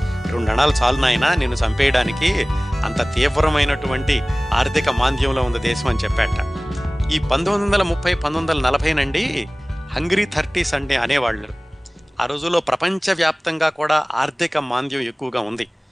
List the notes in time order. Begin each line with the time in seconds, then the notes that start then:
Already playing: D3 F#3 A3 D4 F#4 A4 F#5
0.01 F#2 F#4 A4 D5, kick, ride
0.24 E2 F#4 A4 D5, snare, ride
0.46 D2 F#4 A4 D5 A5, kick, ride
0.69 A1 F#4 A4 E5 A5, kick, ride
0.91 D3 F#4 A4 D5 A5, kick, ride
1.04 ride
1.13 D2 F#4 A4 B4 A5, snare, ride
1.36 F1 F#4 A4 D5 B5, kick, snare, ride
1.50 F#1, snare
1.59 G1 G2 G3 B3 D4 G4 B4 D5, kick, ride
1.82 A1 G4 B4 E5, kick, ride
2.04 B1 G4 B4 D5, snare, ride
2.26 D2 G4 B4 D5, kick, ride
2.49 G2 G4 B4 D5, kick, ride
2.72 D2 G4 B4 C#5 E5, kick, ride
2.84 ride
2.95 E1 G4 B4 D5, snare, ride
3.17 F1 G4 B4 E5, kick, snare, ride
3.39 F#1 F#3 A3 C#4 F#4 A4 C#5 F#5, kick, ride
3.62 A1 F#4 A4 B4, kick, ride
3.84 G1 F#4 A4 C#5 F#5, snare, ride
4.07 F#1 F#4 A4 C#5, kick, ride
4.19 ride
4.28 C#2 F#4 A4 B4 A5, kick, ride
4.51 F#2 F#4 A4 C#5, kick, ride
4.74 F#1 F#4 A4 C#5 A5, snare, ride
4.97 A1 F#4 A4 C#5, kick, ride
5.09 A#1
5.20 B1 B2 F#3 B3 D4 F#4 B4 D5 B5, kick, ride
5.42 C#2 F#4 B4 E5, kick, ride
5.65 D2 F#4 B4 D5, snare, ride
5.87 F#2 F#4 B4 D5 C#6, kick, ride
6.00 ride
6.09 A1 A2 F#3 A3 C#4 E4 F#4 A4 C#5 F#5, kick, ride
6.32 E2 E4 F#4 A4 C#5 E5, kick, ride
6.55 E4 F#4 A4 C#5 E5, snare
6.66 C#2
6.70 snare
6.76 C2 E4 F#4 A4 C#5 F#5
6.85 C#2, floor tom
7.00 D2 D3 F#3 A3 D4 F#4 A4 F#5, kick, closed hi-hat
7.23 C#2 D4 F#4 A4 B4, kick, closed hi-hat
7.45 D4 F#4 A4 F#5, snare, closed hi-hat
7.57 muted fingered electric bass stroke
7.67 B1 D4 F#4 A4 D5, kick, closed hi-hat
7.90 D4 F#4 A4 F#5, kick, closed hi-hat
8.12 A1 D4 F#4 A4 D5, kick, closed hi-hat
8.24 closed hi-hat
8.34 F1 D4 F#4 A4 F#5, snare, closed hi-hat
8.56 F#1 D4 F#4 A4 F#5, kick, snare, closed hi-hat
8.70 snare
8.79 G1 G2 G3 B3 D4 G4 B4 G5, kick, closed hi-hat
9.01 D2 D4 G4 B4 G5, kick, closed hi-hat
9.23 B1 D4 G4 B4 G5, snare, closed hi-hat
9.47 D4 G4 B4 G5, closed hi-hat
9.58 C#2, closed hi-hat
9.68 D2 D4 G4 B4 G5, kick, closed hi-hat
9.91 G2 D4 G4 B4 G5, kick, closed hi-hat
10.14 D4 G4 B4 G5, snare, closed hi-hat
10.35 F1 D4 G4 B4 C#5, kick, snare, open hi-hat
10.57 F#1 C#4 F#4 A4 F#5, kick, closed hi-hat
10.62 F#3 A3 C#4 F#4
10.80 C#2 C#4 F#4 A4 E5, kick, closed hi-hat
11.03 C#4 F#4 A4 F#5, snare, closed hi-hat
11.26 B1 C#4 F#4 A4 A5, kick, closed hi-hat
11.39 closed hi-hat
11.49 C#4 F#4 A4 F#5, kick, closed hi-hat
11.71 A1 C#4 F#4 A4 F#5, kick, closed hi-hat
11.94 A1 C#4 F#4 A4 B4, snare, closed hi-hat
12.17 A#1 C#4 F#4 A4 F#5, kick, snare, closed hi-hat
12.30 snare
12.39 B1 B2 D4 F#4 B4 F#5, kick, closed hi-hat
12.43 F#3 B3 D4 F#4
12.62 D4 F#4 B4 F#5, kick, closed hi-hat
12.74 F#2
12.85 D2 D4 F#4 B4 A5, snare, closed hi-hat
13.07 D4 F#4 B4 A5, kick, closed hi-hat
13.19 F#2, closed hi-hat
13.29 F#1 D4 F#4 B4 D5, kick, closed hi-hat
13.52 B2 F#3 B3 D4 F#4 B4 F#5, kick, closed hi-hat
13.64 closed hi-hat
13.75 F#3 B3 D4 F#4 B4 C#5, snare, closed hi-hat
13.97 A#1 D4 F#4 B4 F#5, kick, snare, closed hi-hat
14.10 snare